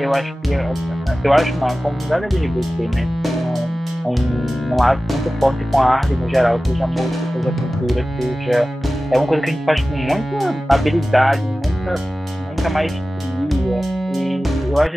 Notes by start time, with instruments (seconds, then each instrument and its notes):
Already playing: fingered electric bass D#3
0.14 closed hi-hat
0.45 fingered electric bass E2, kick, closed hi-hat
0.76 closed hi-hat
1.07 fingered electric bass B1, kick, closed hi-hat
1.38 snare, closed hi-hat
1.69 closed hi-hat
2.00 closed hi-hat
2.31 fingered electric bass E2, kick, closed hi-hat
2.62 closed hi-hat
2.93 fingered electric bass E3, kick, closed hi-hat
3.25 snare, closed hi-hat
3.55 closed hi-hat
3.87 closed hi-hat
4.17 fingered electric bass D2, kick, closed hi-hat
4.48 closed hi-hat
4.79 fingered electric bass A1, kick, closed hi-hat
5.10 snare, closed hi-hat
5.41 closed hi-hat
5.73 closed hi-hat
6.03 fingered electric bass E2, kick, closed hi-hat
6.34 closed hi-hat
6.65 fingered electric bass E3, kick, closed hi-hat
6.96 snare
7.12 snare
7.43 mid tom
7.58 mid tom
7.73 floor tom
7.89 fingered electric bass C#3, kick, closed hi-hat
8.21 closed hi-hat
8.53 closed hi-hat
8.84 fingered electric bass C#3, kick, snare, closed hi-hat
9.15 closed hi-hat
9.46 closed hi-hat
9.78 fingered electric bass C#3, kick, closed hi-hat
10.09 closed hi-hat
10.40 closed hi-hat
10.71 fingered electric bass G#2, kick, snare, closed hi-hat
11.03 closed hi-hat
11.33 closed hi-hat
11.64 fingered electric bass F#2, kick, closed hi-hat
11.96 closed hi-hat
12.27 closed hi-hat
12.58 fingered electric bass F#2, kick, snare, closed hi-hat
12.89 closed hi-hat
13.20 closed hi-hat
13.51 fingered electric bass F#3, kick, closed hi-hat
13.83 closed hi-hat
14.14 closed hi-hat
14.45 fingered electric bass C#2, kick, snare, closed hi-hat
14.76 closed hi-hat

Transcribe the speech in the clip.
eu acho que, eu acho não, a comunidade LGBT, né, tem um, um, um laço muito forte com a arte no geral, seja música, seja pintura, seja é uma coisa que a gente faz com muita habilidade, muita muita maestria. E eu acho